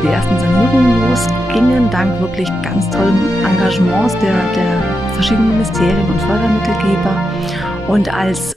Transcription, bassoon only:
X:1
M:3/4
L:1/8
Q:1/4=64
K:Bb
V:1 name="Bassoon"
C2 D2 C E | D C D C2 z | B, A, B, D C B, |]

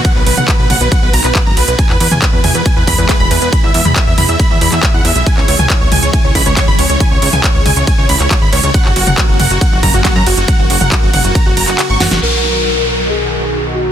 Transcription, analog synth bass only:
X:1
M:4/4
L:1/16
Q:1/4=138
K:B
V:1 name="Analog synth bass" clef=bass
z B,,, B,,, B,,, z B,,, B,,, B,,, z B,,, B,,, B,,, z F,,, B,,, B,,, | z E,, E,, E,, z E,, E,, E,, z E,, E,, E,, z E,,, E,, E,, | z E,, E,, E,, z E,, E,, E,, z E,, E,, E,, z E,, E,, B,,, | z C,, C,, C,, z C,, C,, C,, z C,, C,, C,, z G,,, C,, C,, |
z C,, C,, C,, z C,, C,, C,, z C,, C,, C,, z G,,, C,, C,, | z F,,, F,,, F,,, z F,,, F,,, F,,, z F,,, F,,, F,,, z F,, F,,, F,,, | z F,,, F,,, F,,, z F,,, F,,, F,,, z F,,, F,,, F,,, z G,,, F,,, F,,, | B,,,16 |]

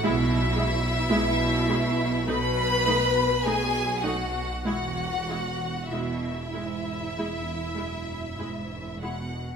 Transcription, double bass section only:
X:1
M:4/4
L:1/8
Q:1/4=49
K:E
V:1 name="Double bass section" clef=bass
B,,,2 B,,,2 B,,,2 B,,,2 | E,,,2 E,,,2 E,,,2 E,,,2 |]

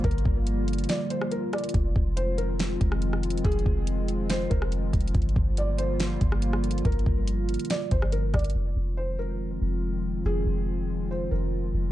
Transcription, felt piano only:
X:1
M:4/4
L:1/8
Q:1/4=141
K:Fdor
V:1 name="Felt piano"
B4 d c B d | z2 c B4- B | A4 c B3 | z2 d c4- c |
B4 d c B d | z2 c B4- B | A4 c B3 |]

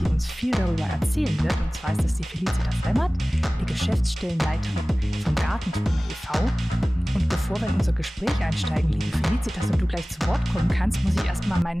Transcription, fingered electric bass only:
X:1
M:4/4
L:1/16
Q:"Swing 16ths" 1/4=124
K:Ablyd
V:1 name="Fingered electric bass" clef=bass
B,,, z3 A,,3 E,, z A,,2 E,, z3 A,, | E,, z3 B,,,3 B,,, z F,, C,, E,,2 B,,,2 F,, | B,,, z3 A,,3 E,, z A,,2 E,, E,, z2 A,, | E,, z3 B,,,3 B,,, z F,, C,, E,,2 B,,,2 F,, |
B,,, z3 A,,3 E,, z A,,2 E,, E,, z2 A,, | E,, z3 B,,,3 B,,, z F,, C,, E,,2 B,,,2 F,, |]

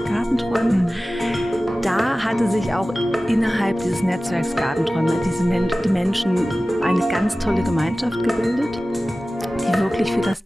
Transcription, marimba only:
X:1
M:4/4
L:1/16
Q:"Swing 16ths" 1/4=93
K:Bbm
V:1 name="Marimba"
B,2 B4 z B, F z4 z B, z | B,2 F B, B B, F2 B,4 B2 B, F | B,2 B4 z B, F z D f z2 B, z | B,2 F B, B B, F2 B,4 B2 B, F |]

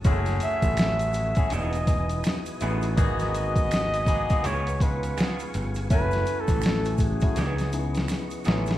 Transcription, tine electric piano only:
X:1
M:4/4
L:1/16
Q:"Swing 16ths" 1/4=82
K:F#dor
V:1 name="Tine electric piano"
[G,A,CEFG]6- [G,A,CEFG] [A,CEFG] z2 [B,DEFG]4 [B,DEFB]2 | [^A,B,DFG]6 [A,B,DFG] [A,B,DFG] z2 [B,CD^EG]6 | [A,CEFg]6- [A,CEFg] [A,CEFG] z2 [B,CDEG]4 [B,CDEG]2 |]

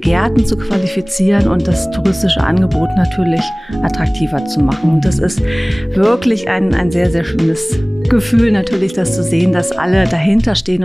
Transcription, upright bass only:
X:1
M:4/4
L:1/16
Q:"Swing 16ths" 1/4=90
K:F#m
V:1 name="Upright bass" clef=bass
F,,,4 z4 ^D,,3 C,,3 G,,,2- | G,,,4 z2 F,,,4 z E,, z2 C,, z | F,,,4 z4 ^D,,3 C,, z2 G,,,2- | G,,,4 z2 A,,,4 z B,,, z2 A,,, z |]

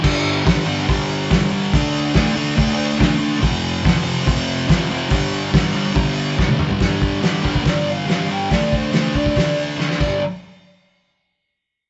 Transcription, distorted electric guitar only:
X:1
M:4/4
L:1/8
Q:1/4=142
K:Ddor
V:1 name="Distorted electric guitar" clef=bass
[G,,D,G,]2 [G,,D,G,] [G,,D,G,] [G,,D,G,]2 [G,,D,G,] [G,,D,G,] | [D,A,D]2 [D,A,D] [D,A,D] [D,A,D]2 [D,A,D] [D,A,D] | [F,,C,F,]2 [F,,C,F,] [F,,C,F,] [F,,C,F,]2 [F,,C,F,] [F,,C,F,] | [G,,D,G,]2 [G,,D,G,] [G,,D,G,] [G,,D,G,]2 [G,,D,G,] [G,,D,G,] |
[G,,D,G,]2 [G,,D,G,] [G,,D,G,] [G,,D,G,]2 [G,,D,G,] [G,,D,G,] | [D,A,D]2 [D,A,D] [D,A,D] [D,A,D]2 [D,A,D] [G,,D,G,] | z8 |]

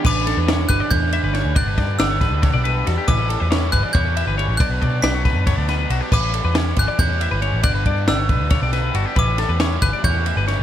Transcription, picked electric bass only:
X:1
M:7/8
L:1/16
Q:1/4=138
K:Amix
V:1 name="Picked electric bass" clef=bass
A,,,3 E,,3 G,,, z E,,3 G,,,2 D,, | G,,,2 G,,2 G,,,3 D,,2 B,,,3 E,, z | A,,,3 E,,3 G,,, z E,,3 G,,,2 A,,, | B,,,2 B,,2 B,,,3 F,,2 D,,3 B,,, z |
A,,,3 E,,3 G,,, z E,,3 G,,,2 A,,, | G,,,2 G,,2 G,,,3 D,,2 B,,,3 G,,, z | A,,,3 E,,3 G,,, z E,,3 G,,,2 A,,, |]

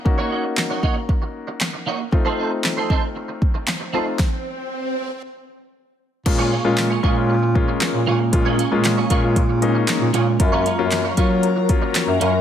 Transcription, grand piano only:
X:1
M:4/4
L:1/16
Q:1/4=116
K:Bbm
V:1 name="Grand piano"
[B,DEG]16 | [=A,CEF]12- [A,CEF]2 [A,CEF]2 | z16 | [A,B,DF]2 z [A,B,DF]2 z [A,B,DF]2 z2 [A,B,DF]3 z3 |
[A,B,DF]2 z [A,B,DF]2 z [A,B,DF]2 z2 [A,B,DE]3 z3 | [G,B,DF]2 z [G,B,DF]2 z [G,B,DF]2 z2 [G,B,DF]3 z3 |]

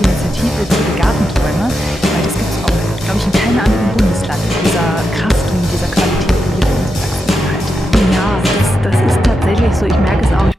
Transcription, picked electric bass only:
X:1
M:4/4
L:1/8
Q:1/4=91
K:Bdor
V:1 name="Picked electric bass" clef=bass
D,, D,, D,, D,, D,, D,, D,, G,,, | A,,, A,,, E,,, A,, F,, A,,, A,,, A,,, | F,,, F,,, F,,, F,,, F,,, F,,, F,,, F,,, | B,,, B,,, F,,, B,, E,,, E,,, E,,, E,,, |]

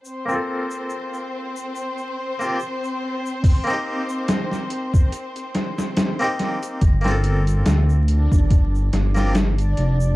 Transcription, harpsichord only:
X:1
M:4/4
L:1/16
Q:"Swing 16ths" 1/4=71
K:Gm
V:1 name="Harpsichord"
z [B,CFA]8- [B,CFA]2 [B,CFG] z4 | z [B,CEG]12 [B,CEG]3 | z [B,CFA]8- [B,CFA]2 [B,CFG] z4 |]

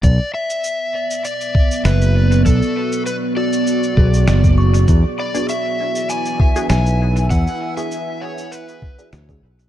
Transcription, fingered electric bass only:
X:1
M:4/4
L:1/8
Q:"Swing 16ths" 1/4=99
K:Bdor
V:1 name="Fingered electric bass" clef=bass
B,,, z4 z F,,,2 | B,,, z4 B,,, F,,,2 | E,, z4 z B,,,2 | E,, z4 z D,, B,,, |]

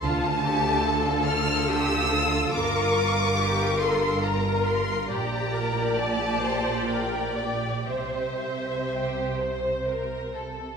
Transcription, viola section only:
X:1
M:3/4
L:1/8
Q:1/4=69
K:Gdor
V:1 name="Viola section"
F G A2 G A | B2 G A B2 | G B d c B d | c4- c z |]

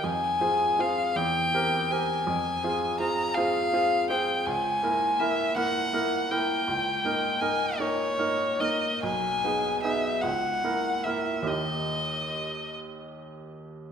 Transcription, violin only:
X:1
M:6/8
L:1/8
Q:3/8=53
K:Fdor
V:1 name="Violin"
a2 f g2 a- | a2 b f2 g | [K:D#phr] g2 e f2 =g- | =g2 ^g c2 d |
g2 e f2 e | d3 z3 |]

